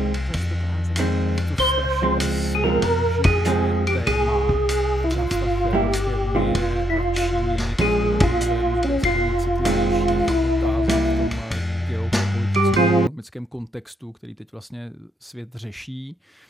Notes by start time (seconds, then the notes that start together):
Already playing: C2 D#3 G#3 C4
0.14 ride
0.34 F2, kick, ride
0.96 D#3 G#3 C4, hi-hat pedal, ride
1.38 ride
1.58 C#2 C5, kick, ride
2.02 F3 G#3 C4
2.20 hi-hat pedal, ride
2.55 G#4
2.64 F3 G#3 C4 A#4
2.82 F2, kick, ride
3.24 G#4, kick, ride
3.44 F3 G#3 C4, hi-hat pedal
3.87 G4, ride
4.07 C2 G#4, kick, ride
4.49 kick
4.69 hi-hat pedal, ride
5.04 E4
5.11 F4, ride
5.31 G1, kick, ride
5.73 G3 A#3 E4 G4
5.93 hi-hat pedal, ride
6.35 D#3 G#3 C4 F4
6.55 F1, kick, ride
6.90 E4
6.97 F4
7.16 hi-hat pedal, ride
7.58 snare, ride
7.78 A#1 F3 G#3 C#4 G#4, kick, ride
8.20 F4, kick, ride
8.40 hi-hat pedal
8.83 C#4, ride
9.03 F1 F4, kick, ride
9.65 D#3 G#3 C4, hi-hat pedal, ride
10.08 ride
10.27 C2 E4, kick, ride
10.88 G3 A#3 E4, hi-hat pedal, ride
11.31 C2, ride
11.50 F2, kick, ride
12.12 G2, kick, snare, hi-hat pedal, ride
12.54 G3 G4, ride
12.73 G#2 F3 C4 F4 G#4, kick, ride